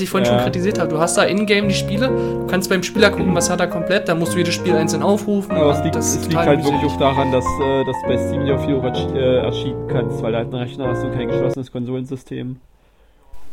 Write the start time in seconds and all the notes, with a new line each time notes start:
0.25 A#1 C5
0.61 A#4
0.72 F3 A#3 F4 C#5
1.05 F5
1.15 D#5
1.62 C#2 C#5
1.95 C5
2.07 F3 A#3 F4 A#4
2.95 F2 A#4
3.27 G#4
3.39 F3 G#3 F4 C5
3.71 D#5
3.81 C#5
4.25 G#2 C5
4.58 A#4
4.68 F3 G#3 F4 G#4
5.50 F#2 D#5
5.70 F5
5.92 F#3 A#3 D#4
6.34 F#5
6.65 G#5
6.73 F2 A5
7.05 A#5
7.16 F3 C4 F4 A5
7.46 C6
7.61 A#5
7.94 A5
8.04 F#2 F3 A#3 C#4 C#5
8.36 C5
8.49 D#2 D#3 A#3 F#4 D#5
8.82 F#5
8.94 F2 D#3 F3 F4 A4
9.38 A#1 A4
9.88 C#3 F3 F4 A#4
10.84 A#1 F4 C5
11.17 A#4
11.29 C#3 F3 F4 A#4 C#5